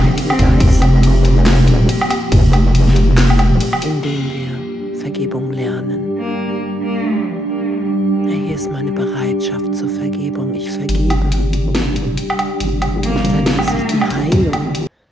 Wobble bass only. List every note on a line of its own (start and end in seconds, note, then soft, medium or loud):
0.39 0.59 F1 medium
0.60 1.69 F1 loud
1.68 1.88 D#1 medium
2.32 3.53 F1 loud
3.52 3.61 D#1 medium
10.89 11.98 G1 loud
11.96 12.16 F1 medium
12.60 13.66 G1 loud
13.68 13.79 G1 medium
14.11 14.31 G1 medium
14.32 14.87 G1 loud